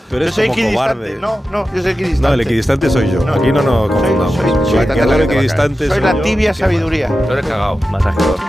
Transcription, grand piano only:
2.81 3.17 C3 soft
2.81 3.17 F4 soft
2.81 3.17 A#4 soft
2.81 3.17 C#5 soft
3.35 3.70 G#3 medium
3.35 3.71 C#4 soft
3.35 3.71 G4 soft
3.35 3.71 A#4 medium
3.89 4.24 A#3 medium
3.89 4.24 D#4 soft
3.89 4.24 G#4 soft
3.89 4.24 C5 medium
4.42 4.78 A#3 medium
4.42 4.78 D#4 medium
4.42 4.78 G#4 soft
4.42 4.78 C5 medium
4.95 5.30 C3 soft
4.95 5.31 F4 soft
4.95 5.31 A#4 soft
4.95 5.31 C#5 medium
6.02 6.12 A#3 medium
6.02 6.12 D#4 soft
6.02 6.12 G#4 soft
6.02 6.12 C5 medium
7.09 7.19 C#4 soft
7.09 7.19 G4 soft
7.09 7.19 C5 soft
7.09 7.20 D#5 medium
8.16 8.26 A#3 medium
8.16 8.26 D#4 soft
8.16 8.26 G#4 soft
8.16 8.26 C5 medium

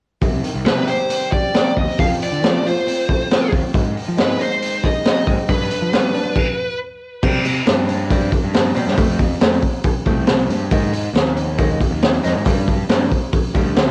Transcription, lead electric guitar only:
0.66 0.89 B4 medium
0.87 1.31 C5 medium
1.32 1.77 D5 medium
1.78 2.00 D#5 medium
2.00 2.06 F5 medium
2.23 2.67 D5 medium
2.67 3.50 C5 medium
4.22 4.42 B4 medium
4.42 4.86 C5 medium
4.84 5.25 D#5 medium
5.49 6.77 B4 medium

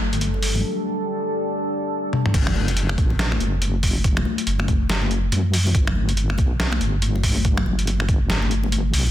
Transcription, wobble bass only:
0.00 0.64 G1 medium
2.34 2.97 F#1 loud
2.98 3.39 A1 medium
3.40 4.24 F#1 medium
4.47 5.31 F#1 loud
5.32 5.73 F#2 loud
5.75 6.37 G1 loud
6.38 6.80 B1 loud
6.81 7.65 G1 medium
7.66 8.28 G1 loud
8.30 8.92 G1 loud
8.94 9.10 B1 medium

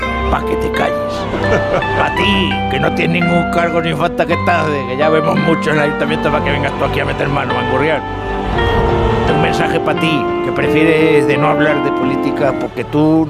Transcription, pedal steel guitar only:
0.02 0.74 C5 medium
0.74 1.29 D5 medium
1.29 1.43 C5 medium
1.44 1.82 D5 medium
1.82 2.16 A5 medium
2.17 2.53 B5 medium
2.51 3.24 G5 medium
3.21 3.89 F5 medium
4.32 5.02 C5 medium
5.02 5.36 D5 medium
5.37 5.71 C5 medium
5.73 6.07 A#4 medium
6.08 7.49 A4 medium
7.50 8.58 A4 medium
8.58 9.28 A#4 medium
9.28 9.98 G4 medium
9.97 10.67 F4 medium
10.67 11.35 D#4 medium
11.36 11.70 D4 medium
11.70 12.66 F4 medium

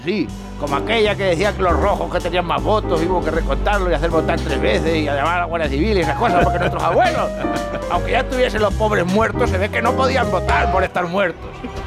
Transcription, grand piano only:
0.68 0.90 A#3 soft
0.68 0.90 D4 soft
0.68 0.90 D#4 soft
0.68 0.90 G4 soft
1.69 1.81 G#3 medium
1.69 1.81 C4 medium
1.69 1.81 D#4 soft
1.69 1.81 G4 medium
2.83 3.32 G#3 medium
2.83 3.32 C4 soft
2.83 3.32 D#4 soft
2.83 3.32 G4 medium
4.11 4.34 G#3 medium
4.11 4.34 C4 soft
4.11 4.34 D#4 soft
4.11 4.34 G4 medium
4.49 5.08 G#3 medium
4.49 5.08 C4 medium
4.49 5.08 D#4 soft
4.49 5.08 G4 medium
6.03 6.27 G#5 medium
6.27 6.39 C3 soft
6.27 6.39 A#3 soft
6.27 6.40 D4 soft
6.27 6.40 D#4 soft
6.27 6.40 F4 medium
6.27 7.01 A#4 medium
6.27 7.08 F5 medium
7.04 7.44 D#5 medium
7.43 7.54 A#3 medium
7.43 7.54 D4 medium
7.43 7.54 D#4 medium
7.43 7.55 F4 medium
7.43 7.83 D5 medium
7.83 7.94 C5 medium
7.95 9.06 A#4 soft
7.95 9.05 C#5 medium
9.34 9.45 G#3 medium
9.34 9.46 A#3 medium
9.34 9.46 D#4 medium
9.34 9.46 G4 medium
9.73 9.85 D5 medium
9.85 10.08 G#3 medium
9.85 10.09 A#3 medium
9.85 10.09 D#4 medium
9.85 10.09 G4 medium
9.85 10.24 C5 medium
10.21 10.47 G#4 medium
10.21 10.48 D#5 medium
10.47 10.85 G#4 medium
10.47 10.87 F5 medium

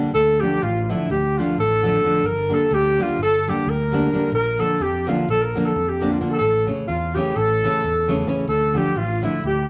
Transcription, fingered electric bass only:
0.14 0.43 D2 medium
0.63 0.91 A1 medium
1.10 1.39 D2 medium
1.58 1.97 A1 medium
2.23 2.52 G1 medium
2.71 3.00 D2 medium
3.19 3.48 G1 medium
3.66 4.05 D2 medium
4.32 4.61 A#1 medium
4.80 5.09 F2 medium
5.28 5.57 A#1 medium
5.76 6.15 F2 medium
6.41 6.69 A1 medium
6.89 7.17 E2 medium
7.36 7.65 A1 medium
7.84 8.23 E2 medium
8.47 8.76 D2 medium
8.96 9.25 A1 medium
9.44 9.70 D2 medium

